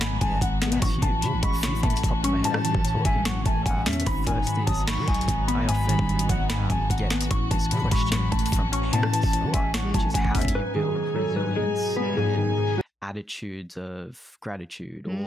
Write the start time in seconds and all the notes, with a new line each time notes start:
Already playing: G#1 D#3 F#3 B3 D#4 F#4
0.01 G#2 G#5 B5, snare, closed hi-hat
0.21 G#1 G#3 G#5 A5, kick, closed hi-hat
0.41 G#1 F#5, kick, closed hi-hat
0.62 B3, snare, closed hi-hat
0.72 closed hi-hat
0.82 A1 A2 E3 C#4 C#6, kick, closed hi-hat
1.02 A1 E3 A5, kick, closed hi-hat
1.22 A2 C#3 B5, closed hi-hat
1.33 A1
1.43 A1 G#3 B5 C#6, kick, closed hi-hat
1.63 A2 B5 C#6, snare, closed hi-hat
1.83 A1 A3 A5, kick, closed hi-hat
1.90 closed hi-hat
1.97 closed hi-hat
2.03 A1, kick, closed hi-hat
2.24 C#4 C#6, closed hi-hat
2.44 A2 A5, closed hi-hat
2.54 cross-stick
2.64 E3 A5, closed hi-hat
2.75 A1, kick
2.85 A2, closed hi-hat
2.95 E3
3.04 A1 G#3 E5 G#5, kick, closed hi-hat
3.25 A2 F#5 C#6, snare, closed hi-hat
3.45 A1 A3 G#5 A5, kick, closed hi-hat
3.66 A1 F#5 G#5, kick, closed hi-hat
3.86 E2 C#4 E5, snare, closed hi-hat, open hi-hat
3.93 closed hi-hat
4.00 closed hi-hat
4.06 G#1 G#2 F#3 B3 D#4 F#4 B5, kick, closed hi-hat
4.27 G#1 D#3 G#5, kick, closed hi-hat
4.47 G#2 B5, closed hi-hat
4.67 G#1 F#3 A5 D#6, kick, closed hi-hat
4.87 G#2 B5 C#6, snare, closed hi-hat
4.98 D#3
5.07 B1 G#3 G#5, kick, closed hi-hat
5.14 closed hi-hat
5.21 closed hi-hat
5.28 G#1, kick, closed hi-hat
5.48 B3 B5, closed hi-hat
5.68 G#2 G#5 B5, closed hi-hat
5.89 D#3 G#5, closed hi-hat
5.99 G#1, kick
6.09 G#2, closed hi-hat
6.19 closed hi-hat
6.29 G#1 F#3 F#5, kick, closed hi-hat
6.49 G#2 G#5 B5, snare, closed hi-hat
6.70 G#1 G#3 G#5 A5, kick, closed hi-hat
6.90 G#1 F#5, kick, closed hi-hat
7.10 B3, snare, closed hi-hat
7.21 closed hi-hat
7.31 A1 A2 E3 C#4 C#6, kick, closed hi-hat
7.51 A1 E3 A5, kick, closed hi-hat
7.71 A2 C#3 B5, closed hi-hat
7.81 A1
7.91 A1 G#3 B5 C#6, kick, closed hi-hat
8.11 A2 B5 C#6, snare, closed hi-hat
8.32 A1 A3 A5, kick, closed hi-hat
8.39 closed hi-hat
8.46 closed hi-hat
8.52 A1, kick, closed hi-hat
8.72 C#4 C#6, closed hi-hat
8.93 A2 A5, closed hi-hat
9.03 cross-stick
9.13 E3 A5, closed hi-hat
9.23 A1, kick
9.33 A2, closed hi-hat
9.44 E3
9.53 A1 G#3 E5 G#5, kick, closed hi-hat
9.74 A2 F#5 C#6, snare, closed hi-hat
9.94 A1 A3 G#5 A5, kick, closed hi-hat
10.14 A1 F#5 G#5, kick, closed hi-hat
10.25 kick
10.35 E2 C#4 E5, kick, closed hi-hat, open hi-hat
10.41 kick, closed hi-hat
10.48 closed hi-hat
10.55 G#2 B2 F#3 D#4 B4 G#5
10.75 D#3 G#4
10.95 G#2
11.15 F#3 A4
11.36 G#2 B4
11.56 G#3 G#4
11.96 B3 B4
12.17 G#2 G#4
12.37 D#3 G#4
12.58 G#2
12.78 F#3 F#4